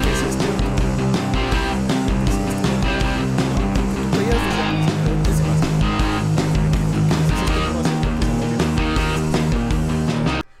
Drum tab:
CC |--------|--------|--------|x-------|
HH |o-o-o-o-|o-o-o-o-|o-o-o-o-|--o-o-o-|
SD |--o---o-|--o---o-|--o---o-|--o---o-|
BD |o--oo--o|o--oo--o|o--oo--o|---oo--o|

CC |--------|--------|--------|
HH |o-o-o-o-|o-o-o-o-|o-o-o---|
SD |--o---o-|--o---o-|--o---oo|
BD |o--oo--o|o--oo--o|o--oo---|